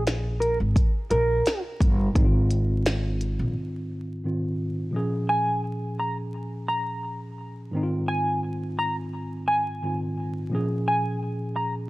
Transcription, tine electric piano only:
2.13 G#2 D#3 C4
2.18 D#4
2.25 F4
4.24 G#2 D#3 C4 F4
4.91 A#2 F3 C#4
4.96 G#4
7.71 G#2 D#3 C4
7.76 D#4
7.83 F4
9.83 G#2 D#3 C4 F4
10.50 A#2 F3 C#4
10.54 G#4

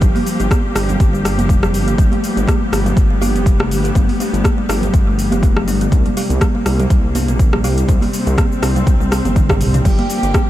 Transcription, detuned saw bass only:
0.02 G1
0.40 G1
0.76 G1
1.00 G1
1.38 F1
1.74 G1
1.98 G1
2.37 G1
2.72 G1
2.97 G1
3.35 F1
3.71 G1
3.95 G1
4.33 G1
4.69 G1
4.94 G1
5.32 F1
5.67 G1
5.92 C2
6.30 C2
6.66 C2
6.90 C2
7.28 A#1
7.64 C2
7.89 C2
8.27 C2
8.63 C2
8.87 C2
9.25 G1
9.61 C2
9.85 G1
10.23 G1

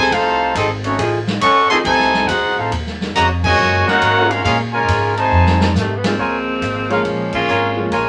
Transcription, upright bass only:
Already playing: C#2
0.12 C2
0.55 G#1
0.98 A1
1.41 C#2
1.70 muted upright bass stroke
1.85 C2
2.28 C#2
2.42 C2
2.56 A1
2.71 D#2
3.15 F2
3.57 F#2
4.01 G#2
4.45 A#2
4.88 G#2
5.31 F2
5.74 G#2
6.18 C#2
6.61 G#1
7.05 A#1
7.48 G#1
7.92 A#1

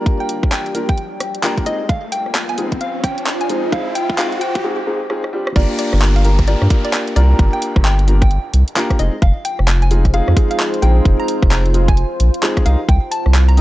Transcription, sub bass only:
5.56 G1
5.93 G1
6.62 G2
7.16 C2
7.39 G1
7.76 G1
8.54 C2
8.99 F1
9.22 F1
9.59 F1
10.28 F2
10.83 A#1
11.05 F1
11.42 F1
12.20 A#1
12.66 C2
12.89 C2
13.26 C2

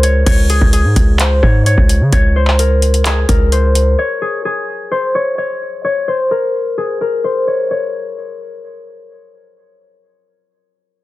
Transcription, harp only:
Already playing: G#4 A#4
0.03 C#5
0.26 C#5
0.50 G#4
0.73 G#4
1.20 C5
1.43 C#5
1.66 C#5
2.13 C#5
2.36 C5
2.59 A#4
3.06 G#4
3.29 A#4
3.52 C5
3.99 C#5
4.22 G#4
4.45 G#4
4.91 C5
5.15 C#5
5.38 C#5
5.85 C#5
6.08 C5
6.31 A#4
6.78 G#4
7.01 A#4
7.24 C5
7.47 C#5
7.71 C#5

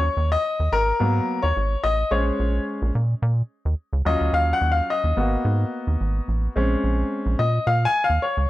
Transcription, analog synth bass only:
0.17 D#2
0.60 D#2
0.72 G#1
1.01 G#2
1.44 D#2
1.57 G#1
1.84 A1
2.11 A#1
2.39 A#1
2.82 A#1
2.95 A#2
3.22 A#2
3.65 D#2
3.93 C#2
4.06 D#2
4.21 D2
4.33 D#2
4.61 D#2
5.04 D#2
5.17 G#1
5.45 G#2
5.87 D#2
6.01 G#1
6.28 A1
6.56 A#1
6.84 A#1
7.26 A#1
7.39 A#2
7.67 A#2
8.10 D#2
8.37 C#2

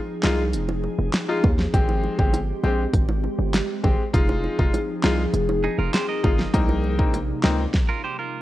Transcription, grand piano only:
0.24 G#3 D#4 F4
1.29 G#3 D#4 F4
1.74 G#3 C4 G4
2.18 G#3 C4 G4
2.64 G#3 C4 G4
3.83 G#3 C4 G4
4.13 G#3 D#4 F4
4.59 G#3 D#4 F4
5.04 G#3 D#4 F4
6.24 G#3 D#4 F4
6.53 A#3 C4 D#4
6.98 A#3 C4 D#4
7.43 A#3 C4 D#4

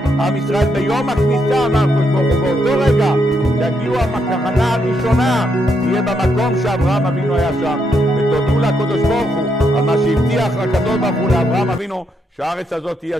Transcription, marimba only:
Already playing: E5
0.03 C#3 C#4
0.18 E5
0.48 G#4
0.62 E5
0.77 C#4
0.89 G#5
1.17 C#3 G#4
1.33 F#5
1.45 G#4
1.73 C#3 C#4 F#5
1.89 E5
2.02 D#5
2.17 G#4 C#5
2.29 B4
2.45 C#4 A#4
2.58 G#4
2.73 F#4
2.85 C#3 E4 G#4
3.01 D#4
3.14 E4 G#4
3.29 D#4
3.41 B2 B3
3.58 D#5
3.86 F#4
3.99 D#5
4.13 B3
4.27 F#5
4.42 D#5
4.54 B2 F#4
4.71 E5
4.83 F#4
5.10 B2 B3
5.26 D#5
5.54 F#4
5.67 D#5
5.82 B3
5.95 F#5
6.10 D#5
6.22 B2 F#4
6.38 E5
6.51 F#4
6.79 C#3 C#4
6.95 E5
7.22 G#4
7.36 E5
7.50 C#4
7.65 G#5
7.79 E5
7.92 C#3 G#4
8.08 F#5
8.20 G#4
8.47 C#3 C#4
8.63 E5
8.92 G#4
9.04 E5
9.19 C#4
9.32 G#5
9.47 E5
9.60 C#3 G#4
9.76 F#5
9.89 G#4
10.16 B2 B3
10.32 D#5
10.61 F#4
10.73 D#5
10.88 B3
11.01 F#5
11.16 D#5
11.28 B2 F#4
11.44 E5
11.57 F#4

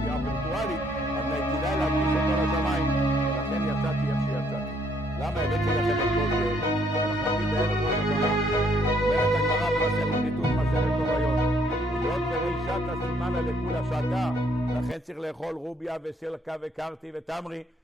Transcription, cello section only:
Already playing: B3
0.25 C#4
1.54 D#4
2.82 C#4
3.46 G#3
5.36 F4
6.63 D#4
7.58 F#4
7.90 G#4
8.86 B4
10.12 B3
10.44 D#4
11.71 F4
13.02 F4
13.69 D#4

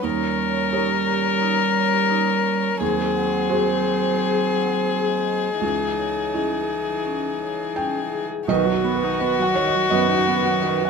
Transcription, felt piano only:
0.03 D#2
0.73 G4 A#4 C#5
2.80 D#2
3.49 F#4 G#4 C5
5.61 C#2
6.34 E4 G#4 D#5
7.76 G5
8.48 B1 D#5
8.72 F#4
8.96 B4
9.19 D#5
9.42 F#5
9.55 C#5
9.67 D#5
9.90 F#2 D#5
10.14 F#4
10.37 B4
10.62 D#5
10.85 F#5

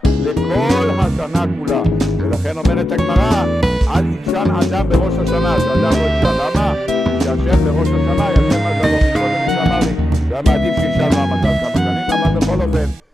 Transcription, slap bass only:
0.05 C#2
0.38 muted slap bass stroke
0.55 C#3
0.69 F#2
1.01 C#2
1.21 muted slap bass stroke
1.35 F#2
1.68 muted slap bass stroke
1.86 G#1
2.19 F#2
2.65 B1
2.98 muted slap bass stroke
3.16 B2
3.30 E2
3.63 B1
3.81 muted slap bass stroke
3.95 E2
4.27 muted slap bass stroke
4.45 F#2
4.79 G#1
4.94 A1
5.76 A2
5.90 D2
6.23 A1
6.54 D2
6.88 muted slap bass stroke
7.06 E2
7.38 C2
7.53 D#2
8.17 muted slap bass stroke
8.36 D#3
8.51 G#2
8.83 D#2
9.15 G#2
9.47 muted slap bass stroke
9.65 A#1
9.98 D#2
10.46 C#2
10.79 muted slap bass stroke
10.96 C#3
11.10 F#2
11.43 C#2
11.61 muted slap bass stroke
11.76 F#2
12.08 muted slap bass stroke
12.26 G#1
12.58 C#2

